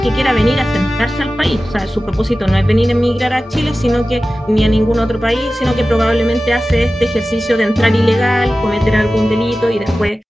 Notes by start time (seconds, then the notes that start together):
Already playing: A#1 A3 D4 F4 D5
0.03 kick, closed hi-hat
0.07 D4
0.36 A1 A3 D4 F4 A4 D5, kick, closed hi-hat
0.73 closed hi-hat
1.08 closed hi-hat
1.43 F1, snare, closed hi-hat
1.78 closed hi-hat
2.13 kick, closed hi-hat
2.48 G1, kick, closed hi-hat
2.83 closed hi-hat
3.18 closed hi-hat
3.53 A1, snare, closed hi-hat
3.88 F5, closed hi-hat
4.22 A5, kick, closed hi-hat
4.57 A#1 A#3 D4 A4 C5 D5, kick, closed hi-hat
4.94 closed hi-hat
5.29 closed hi-hat
5.34 C5
5.64 D2, snare, closed hi-hat
5.68 D5
6.00 closed hi-hat
6.35 closed hi-hat
6.70 F2, kick, closed hi-hat
7.06 closed hi-hat
7.41 closed hi-hat
7.76 G2, snare, closed hi-hat
7.80 A4
8.11 G4, closed hi-hat
8.46 kick, closed hi-hat
8.50 E4
8.79 A2 A3 E4 G4 A4 C#5, kick, closed hi-hat
9.17 closed hi-hat
9.52 closed hi-hat
9.86 F2, snare, closed hi-hat